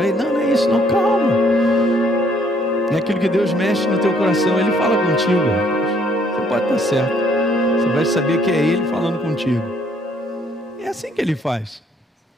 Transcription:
0, 0, Header, 1, 2, 480
1, 0, Start_track
1, 0, Key_signature, -5, "minor"
1, 0, Tempo, 500000
1, 10961, End_track
2, 0, Start_track
2, 0, Title_t, "Ambient pad"
2, 0, Program_c, 0, 92
2, 0, Note_on_c, 0, 58, 82
2, 0, Note_on_c, 0, 65, 70
2, 0, Note_on_c, 0, 68, 74
2, 0, Note_on_c, 0, 72, 77
2, 0, Note_on_c, 0, 73, 88
2, 2329, Note_off_c, 0, 72, 0
2, 2336, Note_off_c, 0, 58, 0
2, 2336, Note_off_c, 0, 65, 0
2, 2336, Note_off_c, 0, 68, 0
2, 2336, Note_off_c, 0, 73, 0
2, 2368, Note_on_c, 0, 56, 79
2, 2369, Note_on_c, 0, 66, 70
2, 2369, Note_on_c, 0, 72, 86
2, 2370, Note_on_c, 0, 70, 73
2, 2371, Note_on_c, 0, 63, 76
2, 5558, Note_off_c, 0, 56, 0
2, 5558, Note_off_c, 0, 66, 0
2, 5558, Note_off_c, 0, 72, 0
2, 5559, Note_off_c, 0, 63, 0
2, 5559, Note_off_c, 0, 70, 0
2, 5586, Note_on_c, 0, 58, 80
2, 5586, Note_on_c, 0, 73, 87
2, 5587, Note_on_c, 0, 65, 73
2, 5587, Note_on_c, 0, 68, 72
2, 5588, Note_on_c, 0, 72, 75
2, 9540, Note_off_c, 0, 58, 0
2, 9540, Note_off_c, 0, 65, 0
2, 9540, Note_off_c, 0, 68, 0
2, 9540, Note_off_c, 0, 73, 0
2, 9541, Note_off_c, 0, 72, 0
2, 10961, End_track
0, 0, End_of_file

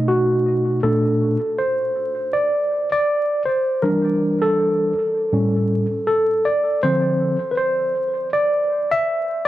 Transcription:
0, 0, Header, 1, 2, 480
1, 0, Start_track
1, 0, Tempo, 750000
1, 535, Time_signature, 4, 2, 24, 8
1, 6064, End_track
2, 0, Start_track
2, 0, Title_t, "Tine electric piano"
2, 0, Program_c, 0, 4
2, 0, Note_on_c, 0, 47, 55
2, 0, Note_on_c, 0, 57, 47
2, 0, Note_on_c, 0, 63, 56
2, 0, Note_on_c, 0, 75, 91
2, 52, Note_on_c, 0, 66, 87
2, 69, Note_off_c, 0, 75, 0
2, 508, Note_off_c, 0, 66, 0
2, 509, Note_off_c, 0, 47, 0
2, 511, Note_off_c, 0, 57, 0
2, 514, Note_off_c, 0, 63, 0
2, 532, Note_on_c, 0, 69, 84
2, 534, Note_on_c, 0, 46, 47
2, 537, Note_on_c, 0, 57, 44
2, 541, Note_on_c, 0, 62, 55
2, 868, Note_off_c, 0, 46, 0
2, 870, Note_off_c, 0, 57, 0
2, 871, Note_off_c, 0, 62, 0
2, 1015, Note_on_c, 0, 72, 83
2, 1028, Note_off_c, 0, 69, 0
2, 1493, Note_on_c, 0, 74, 86
2, 1509, Note_off_c, 0, 72, 0
2, 1847, Note_off_c, 0, 74, 0
2, 1870, Note_on_c, 0, 74, 93
2, 2189, Note_off_c, 0, 74, 0
2, 2211, Note_on_c, 0, 72, 76
2, 2447, Note_on_c, 0, 70, 77
2, 2450, Note_on_c, 0, 52, 47
2, 2455, Note_on_c, 0, 55, 44
2, 2458, Note_on_c, 0, 62, 55
2, 2460, Note_off_c, 0, 72, 0
2, 2827, Note_on_c, 0, 69, 94
2, 2841, Note_off_c, 0, 70, 0
2, 3147, Note_off_c, 0, 52, 0
2, 3149, Note_off_c, 0, 55, 0
2, 3151, Note_off_c, 0, 62, 0
2, 3409, Note_on_c, 0, 45, 52
2, 3411, Note_on_c, 0, 55, 51
2, 3415, Note_on_c, 0, 61, 58
2, 3745, Note_off_c, 0, 45, 0
2, 3746, Note_off_c, 0, 55, 0
2, 3749, Note_off_c, 0, 61, 0
2, 3878, Note_off_c, 0, 69, 0
2, 3885, Note_on_c, 0, 69, 88
2, 4129, Note_on_c, 0, 74, 85
2, 4137, Note_off_c, 0, 69, 0
2, 4355, Note_off_c, 0, 74, 0
2, 4371, Note_on_c, 0, 72, 98
2, 4372, Note_on_c, 0, 50, 51
2, 4374, Note_on_c, 0, 53, 46
2, 4379, Note_on_c, 0, 60, 60
2, 4707, Note_off_c, 0, 50, 0
2, 4708, Note_off_c, 0, 53, 0
2, 4711, Note_off_c, 0, 60, 0
2, 4809, Note_on_c, 0, 71, 62
2, 4828, Note_off_c, 0, 72, 0
2, 4848, Note_on_c, 0, 72, 83
2, 4850, Note_off_c, 0, 71, 0
2, 5306, Note_off_c, 0, 72, 0
2, 5332, Note_on_c, 0, 74, 94
2, 5705, Note_on_c, 0, 76, 104
2, 5724, Note_off_c, 0, 74, 0
2, 6061, Note_off_c, 0, 76, 0
2, 6064, End_track
0, 0, End_of_file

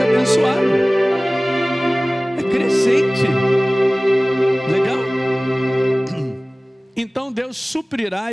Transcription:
0, 0, Header, 1, 7, 480
1, 0, Start_track
1, 0, Key_signature, 0, "major"
1, 0, Tempo, 1129944
1, 480, Tempo, 1239669
1, 963, Time_signature, 3, 2, 24, 8
1, 1440, Tempo, 1209677
1, 3272, End_track
2, 0, Start_track
2, 0, Title_t, "Violin section"
2, 0, Program_c, 0, 48
2, 0, Note_on_c, 0, 74, 40
2, 462, Note_off_c, 0, 74, 0
2, 480, Note_on_c, 0, 77, 35
2, 864, Note_off_c, 0, 77, 0
2, 960, Note_on_c, 0, 76, 33
2, 2330, Note_off_c, 0, 76, 0
2, 3272, End_track
3, 0, Start_track
3, 0, Title_t, "Violin section"
3, 0, Program_c, 1, 48
3, 0, Note_on_c, 1, 71, 43
3, 474, Note_on_c, 1, 74, 36
3, 478, Note_off_c, 1, 71, 0
3, 861, Note_off_c, 1, 74, 0
3, 958, Note_on_c, 1, 72, 34
3, 2328, Note_off_c, 1, 72, 0
3, 3272, End_track
4, 0, Start_track
4, 0, Title_t, "Viola section"
4, 0, Program_c, 2, 48
4, 0, Note_on_c, 2, 69, 42
4, 235, Note_on_c, 2, 67, 38
4, 236, Note_off_c, 2, 69, 0
4, 479, Note_off_c, 2, 67, 0
4, 479, Note_on_c, 2, 65, 32
4, 864, Note_off_c, 2, 65, 0
4, 961, Note_on_c, 2, 67, 37
4, 2332, Note_off_c, 2, 67, 0
4, 3272, End_track
5, 0, Start_track
5, 0, Title_t, "Harp"
5, 0, Program_c, 3, 46
5, 0, Note_on_c, 3, 48, 38
5, 0, Note_on_c, 3, 55, 30
5, 0, Note_on_c, 3, 65, 31
5, 234, Note_on_c, 3, 71, 32
5, 470, Note_off_c, 3, 65, 0
5, 475, Note_on_c, 3, 65, 27
5, 715, Note_on_c, 3, 60, 23
5, 953, Note_off_c, 3, 48, 0
5, 957, Note_on_c, 3, 48, 24
5, 980, Note_off_c, 3, 55, 0
5, 980, Note_off_c, 3, 65, 0
5, 981, Note_off_c, 3, 71, 0
5, 985, Note_on_c, 3, 55, 25
5, 1007, Note_off_c, 3, 60, 0
5, 1012, Note_on_c, 3, 60, 26
5, 1040, Note_on_c, 3, 64, 24
5, 1065, Note_on_c, 3, 72, 25
5, 1095, Note_on_c, 3, 76, 26
5, 2384, Note_off_c, 3, 60, 0
5, 2389, Note_off_c, 3, 55, 0
5, 2412, Note_off_c, 3, 64, 0
5, 2439, Note_off_c, 3, 72, 0
5, 2469, Note_off_c, 3, 76, 0
5, 2493, Note_off_c, 3, 48, 0
5, 3272, End_track
6, 0, Start_track
6, 0, Title_t, "Cello section"
6, 0, Program_c, 4, 48
6, 0, Note_on_c, 4, 48, 50
6, 849, Note_off_c, 4, 48, 0
6, 964, Note_on_c, 4, 48, 33
6, 2334, Note_off_c, 4, 48, 0
6, 3272, End_track
7, 0, Start_track
7, 0, Title_t, "Double bass section"
7, 0, Program_c, 5, 48
7, 959, Note_on_c, 5, 36, 31
7, 2330, Note_off_c, 5, 36, 0
7, 3272, End_track
0, 0, End_of_file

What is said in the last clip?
abençoado. É crescente. Legal? Então Deus suprirá